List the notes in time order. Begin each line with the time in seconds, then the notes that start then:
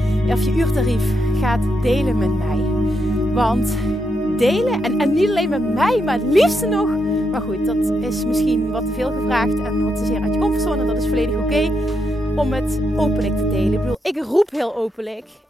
Already playing: G#1 G#2 G#3 D#4 F#4 D#5
3.93 G#1 G#2
4.77 G#4